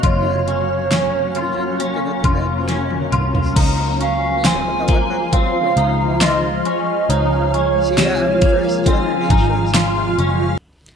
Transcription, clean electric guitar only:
X:1
M:4/4
L:1/8
Q:1/4=68
K:Db
V:1 name="Clean electric guitar"
F D D F D F D F | E D C B, C E F D | E D C, B, C E F D |]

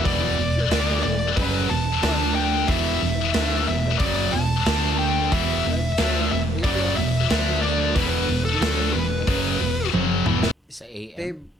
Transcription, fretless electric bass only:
X:1
M:4/4
L:1/8
Q:1/4=91
K:Ddor
V:1 name="Fretless electric bass" clef=bass
E,,, E,,, D,, E,,, ^F,,, E,,, D,,2 | E,,, E,,, D,, E,,, ^F,,, E,,, D,,2 | E,,, E,,, D,, E,,, ^F,,, E,,, D,,2 | E,,, E,,, D,, E,,, ^F,,, E,,, F,,, E,,, |]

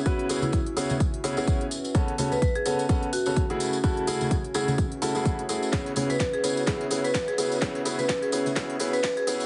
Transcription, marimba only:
X:1
M:4/4
L:1/16
Q:"Swing 16ths" 1/4=127
K:Alyd
V:1 name="Marimba"
F z2 E4 z8 z | z3 B B G G z3 F F z4 | F z4 z G6 z4 | z3 B B G G z4 B z G G z |
z3 B B G G z4 B z G G z |]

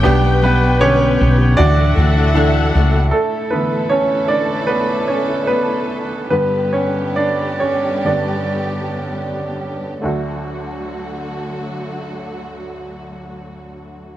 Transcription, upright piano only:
X:1
M:4/4
L:1/16
Q:1/4=72
K:D
V:1 name="Upright piano"
[B,DG]4 [D,B,G]4 [DEF]4 [DEA]4 | [A,A]2 [B,B]2 [Cc]2 [Dd]2 [B,B]2 [Cc]2 [B,B]3 z | B2 [Cc]2 [Dd]2 [Cc]2 [Dd]6 z2 | [A,DF]16 |]
V:2 name="Upright piano" clef=bass
B,,6 z2 A,,6 z2 | z2 [D,E,A,]12- [D,E,A,]2 | [G,,D,B,]6 z2 [G,,D,B,]2 z6 | D,,16 |]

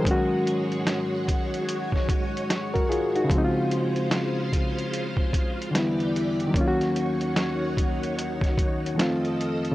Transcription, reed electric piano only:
X:1
M:4/4
L:1/16
Q:"Swing 16ths" 1/4=74
K:Abmix
V:1 name="Reed electric piano"
B z12 [GB] [FA] [EG]- | [EG] z12 z3 | z16 |]
V:2 name="Reed electric piano"
[E,G,A,DG]12- [E,G,A,DG]2 z2 | [D,F,A,CEF]12 [=D,=E,=G,=B,=E]4 | [E,G,B,DFG]12 [E,F,=A,CF]4 |]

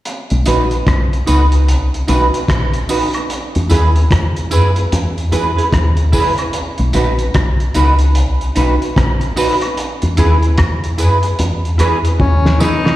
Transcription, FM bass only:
X:1
M:4/4
L:1/16
Q:"Swing 16ths" 1/4=74
K:B
V:1 name="FM bass" clef=bass
z B,,, A,,,2 B,,,2 C,,2 B,,,2 B,,, z A,,,2 z2 | z E,, D,,2 E,,2 F,,2 E,,2 E,, z D,,2 z2 | z B,,, A,,,2 B,,,2 C,,2 B,,,2 B,,, z A,,,2 z2 | z E,, D,,2 E,,2 F,,2 E,,2 E,, z D,,2 z2 |]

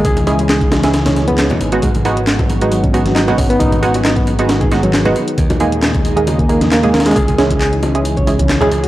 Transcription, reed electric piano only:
X:1
M:4/4
L:1/16
Q:"Swing 16ths" 1/4=135
K:G#m
V:1 name="Reed electric piano"
G4 G D z3 c z B,2 D z2 | G, z6 z F, C D z D B, C B, | D4 D B, z3 G z F,2 B, z2 | D, z6 z C, A, A, z A, G, A, G, |
G4 G D z3 c z C z G z F |]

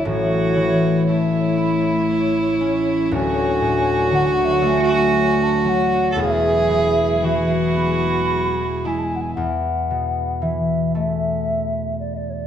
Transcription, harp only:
X:1
M:6/8
L:1/8
Q:3/8=38
K:Emix
V:1 name="Harp" clef=bass
[A,,,A,,] E, A, E2 C | [D,,,D,,] A,, D, A,2 F, | [E,,,E,,] B,, E, B,2 G, | E,, B,, E, A,3 |]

